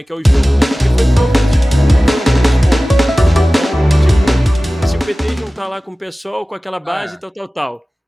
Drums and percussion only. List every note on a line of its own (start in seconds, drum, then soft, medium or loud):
0.25 kick loud
0.25 ride medium
0.34 snare soft
0.43 ride medium
0.62 snare loud
0.62 ride medium
0.71 snare medium
0.80 snare soft
0.80 ride medium
0.98 ride medium
1.17 kick medium
1.17 ride medium
1.35 snare loud
1.35 ride medium
1.53 kick medium
1.53 ride medium
1.62 ride soft
1.71 ride medium
1.90 kick loud
1.90 ride medium
2.08 snare loud
2.08 ride medium
2.17 snare soft
2.26 snare loud
2.26 ride medium
2.35 snare medium
2.44 snare loud
2.44 ride medium
2.63 kick medium
2.63 ride medium
2.72 snare loud
2.72 ride medium
2.90 kick medium
2.90 ride medium
2.99 snare loud
2.99 ride medium
3.09 snare soft
3.18 kick loud
3.18 ride medium
3.27 snare soft
3.36 ride medium
3.54 snare loud
3.54 ride medium
3.63 snare medium
3.91 ride medium
4.09 kick medium
4.09 ride medium
4.27 snare loud
4.27 ride medium
4.46 kick loud
4.46 ride medium
4.55 ride soft
4.64 ride medium
4.82 kick loud
4.82 ride medium
5.01 snare loud
5.01 ride medium
5.10 snare soft
5.19 snare loud
5.19 ride medium
5.28 snare loud
5.28 ride medium
5.37 snare loud
5.37 ride medium
5.47 snare loud
5.47 ride medium
5.56 snare loud
5.56 ride medium
5.65 snare loud
5.65 ride medium
5.74 snare loud
5.74 ride medium
5.83 snare soft
5.92 snare soft
5.92 ride medium